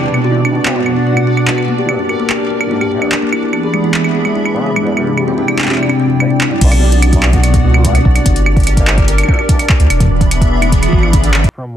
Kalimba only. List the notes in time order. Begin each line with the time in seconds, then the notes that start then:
0.04 B4
0.14 B3
0.24 F#4
0.35 F#4
0.45 D4
0.55 B4
0.66 B3
0.76 F#4
0.86 F#4
0.96 D4
1.07 B4
1.17 B3
1.27 F#4
1.37 F#4
1.48 D4
1.58 B4
1.68 A#3
1.79 G4
1.89 G4
1.99 D4
2.09 A#4
2.20 A#3
2.30 G4
2.40 G4
2.50 D4
2.61 A#4
2.71 A#3
2.81 G4
2.92 G4
3.02 D4
3.12 A#4
3.22 A#3
3.33 E4
3.43 E4
3.53 B3
3.63 G#4
3.74 G#3
3.84 E4
3.94 E4
4.04 B3
4.15 G#4
4.25 G#3
4.36 E4
4.46 E4
4.56 B3
4.66 G#4
4.77 G#3
4.87 E4
4.97 E4
5.07 D4
5.18 G4
5.28 C4
5.38 E4
5.48 E4
5.59 D4
5.69 G4
5.79 C4
5.89 E4
6.00 C4
6.10 D4
6.30 D4
6.41 C4
6.51 E4